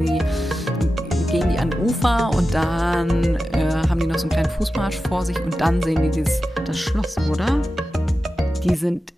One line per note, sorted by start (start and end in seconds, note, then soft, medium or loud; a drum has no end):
0.00 0.16 D#2 loud
0.00 0.17 D#3 medium
0.00 0.17 F#3 medium
0.00 0.16 A#3 medium
0.00 0.17 F#4 loud
0.07 0.13 F5 loud
0.07 shaker medium
0.20 0.60 C#2 loud
0.20 1.40 C#3 medium
0.20 0.63 F3 medium
0.20 2.60 F3 medium
0.20 1.40 G#3 medium
0.20 0.63 C#4 medium
0.20 1.40 D#4 medium
0.20 0.63 D#4 medium
0.20 0.63 G#4 loud
0.20 0.31 G#4 medium
0.20 0.69 D#5 loud
0.20 kick loud
0.20 cross-stick medium
0.20 shaker medium
0.36 shaker medium
0.51 0.61 A#4 medium
0.51 cross-stick medium
0.51 high conga medium
0.51 shaker medium
0.67 0.81 F3 medium
0.67 0.81 C#4 medium
0.67 0.81 D#4 medium
0.67 0.81 G#4 medium
0.67 0.76 C#5 medium
0.67 1.30 C#5 medium
0.67 cross-stick loud
0.67 mid tom loud
0.67 shaker medium
0.81 kick loud
0.81 shaker medium
0.97 1.06 C#5 medium
0.97 high conga medium
0.97 shaker soft
1.11 1.37 D#2 medium
1.11 1.28 F3 medium
1.11 1.28 C#4 medium
1.11 1.28 D#4 medium
1.11 1.28 G#4 medium
1.11 1.21 F5 medium
1.11 open hi-hat medium
1.11 high conga medium
1.11 low conga medium
1.28 1.41 D#5 medium
1.28 shaker medium
1.41 1.82 F1 loud
1.41 2.61 C3 medium
1.41 1.69 F3 loud
1.41 1.69 A3 medium
1.41 2.61 A3 medium
1.41 1.70 C4 medium
1.41 2.61 F4 medium
1.41 1.70 A4 loud
1.41 1.98 F5 medium
1.41 kick loud
1.41 low conga medium
1.41 shaker medium
1.58 1.67 C5 medium
1.58 mid tom loud
1.58 shaker soft
1.71 1.88 F3 medium
1.71 1.88 A3 medium
1.71 1.88 C4 medium
1.71 1.89 A4 medium
1.71 1.82 C5 medium
1.71 cross-stick medium
1.71 high conga medium
1.88 high conga medium
1.88 shaker medium
2.02 kick loud
2.02 high tom medium
2.02 high conga medium
2.02 shaker medium
2.19 2.27 A4 medium
2.19 mid tom medium
2.19 shaker soft
2.32 2.58 F1 loud
2.32 2.49 F3 medium
2.32 2.49 A3 medium
2.32 2.49 C4 medium
2.32 2.49 A4 medium
2.32 2.43 A4 medium
2.32 mid tom loud
2.32 open hi-hat medium
2.32 high conga medium
2.32 low conga medium
2.32 shaker medium
2.49 floor tom medium
2.49 shaker medium
2.62 3.03 A#1 loud
2.62 2.79 F3 medium
2.62 2.79 C4 medium
2.62 2.79 C#4 medium
2.62 2.79 A#4 loud
2.62 2.73 A#4 medium
2.62 2.91 C#5 loud
2.62 kick loud
2.62 cross-stick medium
2.62 shaker medium
2.79 shaker soft
2.93 3.21 A#4 medium
2.93 3.03 C5 medium
2.93 cross-stick medium
2.93 high conga medium
3.09 3.47 G#1 medium
3.09 3.23 F3 medium
3.09 3.23 C4 medium
3.09 3.23 C#4 medium
3.09 3.23 A#4 medium
3.09 3.18 C#5 medium
3.09 shaker soft
3.23 3.52 C5 medium
3.23 kick loud
3.23 shaker medium
3.40 3.48 C#5 medium
3.40 high conga medium
3.40 shaker soft
3.53 3.79 A#1 medium
3.53 3.70 F3 medium
3.53 3.70 C4 medium
3.53 3.70 C#4 medium
3.53 3.70 A#4 medium
3.53 4.33 C#5 loud
3.53 3.64 F5 medium
3.53 high conga medium
3.70 shaker medium
3.83 4.24 C2 loud
3.83 kick loud
3.83 low conga medium
3.83 shaker medium
4.01 4.09 C#5 medium
4.01 shaker soft
4.14 4.31 F3 medium
4.14 4.31 C4 medium
4.14 4.31 C#4 medium
4.14 4.31 A#4 medium
4.14 4.24 C#5 medium
4.14 cross-stick medium
4.14 high conga medium
4.31 4.42 C#2 medium
4.31 4.76 D#5 loud
4.31 high conga medium
4.31 shaker medium
4.44 4.76 A#1 medium
4.44 kick loud
4.44 cross-stick medium
4.44 shaker medium
4.61 shaker soft
4.74 5.01 G#1 loud
4.74 4.91 F3 medium
4.74 4.91 C4 medium
4.74 4.91 C#4 medium
4.74 4.92 A#4 medium
4.74 4.85 C5 medium
4.74 5.37 C#5 loud
4.74 high conga medium
4.74 low conga medium
4.91 shaker medium
5.05 5.45 A#1 loud
5.05 5.48 F3 medium
5.05 5.48 A#3 medium
5.05 5.48 C#4 medium
5.05 5.48 A#4 loud
5.05 5.15 A#4 medium
5.05 kick loud
5.05 cross-stick medium
5.05 shaker medium
5.21 shaker soft
5.36 5.67 C5 medium
5.36 5.46 C5 medium
5.36 cross-stick medium
5.36 high conga medium
5.52 5.65 F3 medium
5.52 5.66 C4 medium
5.52 5.66 C#4 medium
5.52 5.66 A#4 medium
5.52 5.61 C#5 medium
5.52 shaker soft
5.66 5.97 A#4 medium
5.66 kick loud
5.66 shaker medium
5.82 5.91 C#5 medium
5.82 high conga medium
5.82 shaker soft
5.96 6.28 C2 medium
5.96 6.12 F3 medium
5.96 6.13 C4 medium
5.96 6.13 C#4 medium
5.96 6.13 A#4 medium
5.96 6.27 C#5 medium
5.96 6.06 F5 medium
5.96 high conga medium
6.13 shaker medium
6.26 6.66 A#1 loud
6.26 6.55 C5 medium
6.26 kick loud
6.26 low conga medium
6.26 shaker medium
6.43 6.51 C#5 medium
6.43 shaker soft
6.56 6.73 F3 medium
6.56 6.73 C4 medium
6.56 6.73 C#4 medium
6.56 6.73 A#4 medium
6.56 7.13 A#4 medium
6.56 6.67 C#5 medium
6.56 cross-stick medium
6.56 high conga medium
6.73 high conga medium
6.73 shaker medium
6.87 kick loud
6.87 cross-stick medium
6.87 shaker medium
7.04 7.18 C5 medium
7.04 shaker soft
7.17 7.83 D#2 loud
7.17 7.34 F#3 medium
7.17 7.34 A#3 medium
7.17 7.34 D#4 medium
7.17 7.34 A#4 medium
7.17 7.27 A#4 medium
7.17 high conga medium
7.17 low conga medium
7.34 shaker medium
7.47 7.64 F#3 medium
7.47 7.64 A#3 medium
7.47 7.64 D#4 medium
7.47 7.64 A#4 loud
7.47 7.58 A#4 medium
7.47 kick loud
7.47 cross-stick medium
7.47 shaker medium
7.64 shaker soft
7.78 7.88 C#5 medium
7.78 cross-stick medium
7.78 high conga medium
7.94 8.32 D#2 medium
7.94 8.08 F#3 medium
7.94 8.08 A#3 medium
7.94 8.08 D#4 medium
7.94 8.08 A#4 medium
7.94 8.03 D#5 medium
7.94 shaker soft
8.08 kick medium
8.08 shaker medium
8.25 8.33 D#5 medium
8.25 high conga medium
8.25 shaker soft
8.38 8.64 C#2 medium
8.38 8.55 F#3 medium
8.38 8.55 A#3 medium
8.38 8.55 D#4 medium
8.38 8.55 A#4 medium
8.38 8.67 C#5 medium
8.38 8.49 F5 medium
8.38 high conga medium
8.55 shaker medium
8.68 8.74 D#2 loud
8.68 8.74 D#5 loud
8.68 kick loud
8.68 low conga medium
8.68 shaker medium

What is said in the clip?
die, gehen die an Ufer und dann äh, haben die noch so einen kleinen Fußmarsch vor sich und dann sehen die dieses, das Schloss, oder? Die sind,